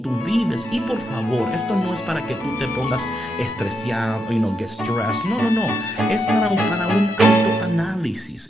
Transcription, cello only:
X:1
M:2/4
L:1/8
Q:1/4=101
K:A
V:1 name="Cello" clef=bass
A,,4- | A,,4 | D,,2 E,,2 | A,,3 z |
A,, A,, A,, A,, | A,, A,, A,, A,, | A,, z3 |]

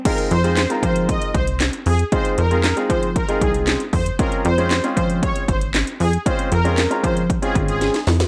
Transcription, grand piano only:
X:1
M:4/4
L:1/16
Q:1/4=116
K:Fm
V:1 name="Grand piano"
[A,CEFA]2 z [A,CEFA] z [A,CEFB]4- [A,CEFB] z6 | [A,CEFA]2 z [A,CEFA] z [A,CEFA]2 z2 [A,CEFA]4 z3 | [A,CDFA]2 z [A,CDFA] z [A,CDFA]4- [A,CDFA] z6 | [A,CDFA]2 z [A,CDFA] z [A,CDFB]2 z2 [A,CDFA]4 z3 |]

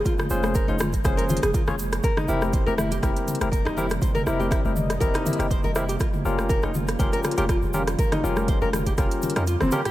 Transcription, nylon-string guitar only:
X:1
M:4/4
L:1/16
Q:"Swing 16ths" 1/4=121
K:Cphr
V:1 name="Nylon-string guitar"
F z3 B E F z c B F A F z3 | B E =E z c B E G E z3 B _E =E z | c B =E G E z3 B _E =E z c B E G | F z3 B E F z c B F G F z3 |
B E F z c B F G F z2 E F C G G |]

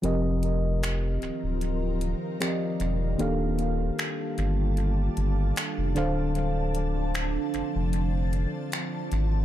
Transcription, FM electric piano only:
X:1
M:4/4
L:1/8
Q:"Swing 16ths" 1/4=76
K:Fmix
V:1 name="FM electric piano"
[F,CGBe]6 [F,CGBde]2 | [E,B,DGAf]6- [E,B,DGAf] [D,DAcf]- | [D,DAcf]6- [D,DAcf] z |]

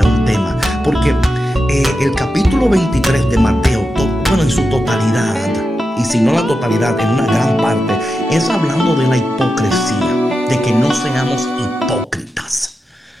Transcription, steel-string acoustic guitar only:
X:1
M:4/4
L:1/8
Q:"Swing 16ths" 1/4=99
K:Amix
V:1 name="Steel-string acoustic guitar"
[B,,F,A,DF] [A,DF] [F,A,DF] [A,DF]2 [A,DF] [A,D]2 | [A,,E,F,A,CF] [F,A,CF] [F,A,CF] [F,A,CF]2 [F,A,CF] [F,A,CF]2 | [A,,D,E,A,EG] [E,A,EG] [E,A,EG] [E,A,EG]2 [E,A,EG] [E,A,EG]2 | [A,,E,A,CEA]2 [A,CEA] [A,CEA]2 [A,CEA]2 [A,CEA] |
[B,,F,B,DF]2 [F,B,DF] [B,DF]2 [B,DF]2 [B,DF] |]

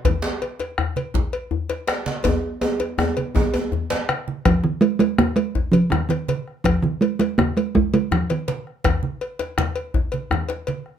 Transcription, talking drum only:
X:1
M:12/8
L:1/8
Q:3/8=109
K:Ebmix
V:1 name="Talking drum" clef=bass
z12 | z12 | F, E, A, A, B, A,2 F, E, E,2 z | F, E, A, A, B, A, A, A, F, E,2 z |
z12 |]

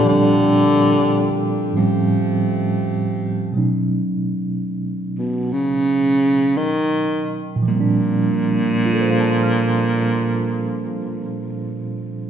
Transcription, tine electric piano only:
X:1
M:4/4
L:1/16
Q:"Swing" 1/4=59
K:Bb
V:1 name="Tine electric piano"
A z12 z3 | z16 | z4 [FAcfac'f']12 |]
V:2 name="Tine electric piano" clef=bass
[B,,F,G,CD]8 [A,,^E,G,^B,^C]8 | [=B,,^F,A,_D^D]16 | [B,,F,G,CD]16 |]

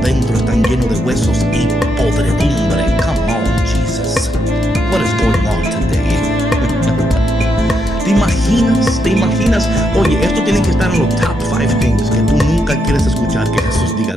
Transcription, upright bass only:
X:1
M:4/4
L:1/16
Q:"Swing 16ths" 1/4=102
K:Am
V:1 name="Upright bass" clef=bass
A,,,3 A,,,2 E,,, z A,,,3 A,,,3 A,,,3 | A,,,3 A,,,2 E,,, z A,,,3 A,,,3 A,,,3 | A,,,3 A,,,2 E,,, z A,,,3 A,,,3 A,,,3 | A,,,3 A,,,2 E,,, z A,,,3 A,,,3 A,,,3 |
A,,,3 A,,,2 E,,, z A,,,3 A,,,3 A,,,3 | A,,,3 A,,,2 E,,, z A,,,3 A,,,3 E,, z2 |]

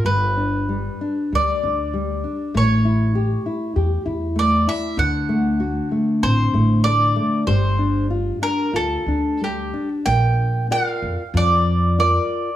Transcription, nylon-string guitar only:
X:1
M:4/4
L:1/8
Q:1/4=96
K:Dphr
V:1 name="Nylon-string guitar"
G, D G, D G, D G, D | A, =E G E G E A, E | D, A, ^F A, C A, A A, | G, D F D F D G, D |
[K:Bb] B,2 [FBd]2 F,2 [FBd]2 |]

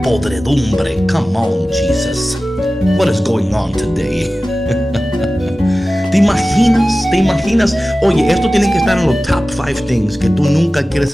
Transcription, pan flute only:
X:1
M:4/4
L:1/8
Q:1/4=130
K:Bdor
V:1 name="Pan flute"
z6 z c | d F A c d z3 | z B2 c2 d c B | z e2 f2 g f e |
z e2 f2 =g e d | z8 |]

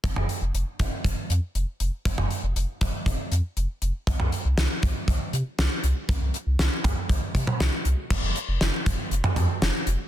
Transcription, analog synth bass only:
X:1
M:4/4
L:1/16
Q:1/4=119
K:Cphr
V:1 name="Analog synth bass" clef=bass
F,,, F,,, z F,,, F,,, z F,,, z F,,, z F,, z F,,, z F,,, z | F,,, F,,, z F,,, F,,, z F,,, z F,,, z F,, z F,,, z F,,, z | C,, C,, z C,, C,, z C,, z C,, z C, z C,, z C,, z | C,, C,, z C,, C,, z C,, z C,, z C, z C,, z C,, z |
F,,, F,,, z F,,, F,,, z F,,, z F,,, z F,, z F,,, z F,,, z |]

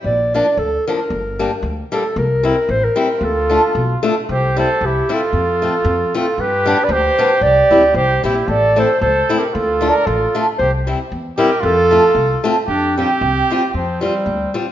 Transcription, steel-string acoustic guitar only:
X:1
M:2/4
L:1/8
Q:"Swing" 1/4=114
K:F
V:1 name="Steel-string acoustic guitar"
z [F,B,D] z [F,B,D] | z [G,B,D] z [G,B,D] | z [G,CE] z [G,CE] | z [A,DF] z [A,DF] |
z [G,CE] z [G,CE] | z [A,CF] z [A,CF] | z [G,=B,D] z [G,B,D] | z [G,CE] z [G,CE] |
z [A,CE] z [A,CE] | z [A,DF] z [A,DF] | z [G,CE] z [G,CE] | z [A,CF] z [A,CF] |
z [G,CF] z [G,CF] | z [G,CF] z [G,CF] |]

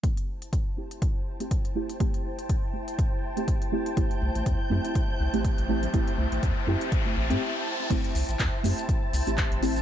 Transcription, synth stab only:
X:1
M:4/4
L:1/16
Q:"Swing 16ths" 1/4=122
K:Am
V:1 name="Synth stab"
[A,CEG]2 z4 [A,CEG]4- [A,CEG] [A,CEG]3 [A,CEG] z | [A,CEG]2 z4 [A,CEG]4- [A,CEG] [A,CEG]3 [A,CEG] z | [A,CEG]2 z4 [A,CEG]4- [A,CEG] [A,CEG]3 [A,CEG] z | [A,CEG]2 z4 [A,CEG]4- [A,CEG] [A,CEG] z4 |
[A,CEG]2 z4 [A,CEG]4- [A,CEG] [A,CEG]3 [A,CEG] z |]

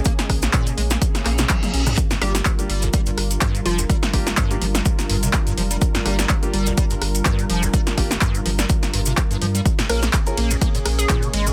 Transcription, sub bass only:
X:1
M:4/4
L:1/8
Q:"Swing 16ths" 1/4=125
K:Gphr
V:1 name="Sub bass" clef=bass
z B,,, z B,,, z B,,, z B,,, | z G,,, z G,,, z G,,, z F,,, | z G,,, z G,,, z G,,, z F,,, | z G,,, z G,,, z G,,, z F,,, |
z G,,, z G,,, z G,,, z G,, | z B,,, z B,,, z B,,, z A,,, |]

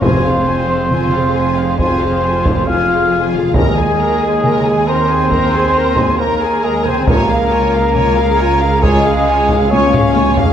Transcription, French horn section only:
X:1
M:4/4
L:1/16
Q:1/4=68
K:Fphr
V:1 name="French horn section"
C8 C4 F4 | A,6 C6 B,2 A, C | B,8 A,4 D4 |]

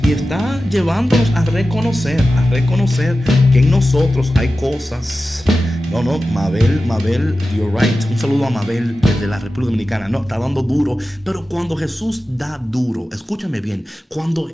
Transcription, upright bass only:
X:1
M:12/8
L:1/8
Q:3/8=52
K:Dmix
V:1 name="Upright bass" clef=bass
G,,,3 A,,,3 B,,,3 C,,3 | D,,3 E,,3 F,,3 A,,3 | G,,,12 |]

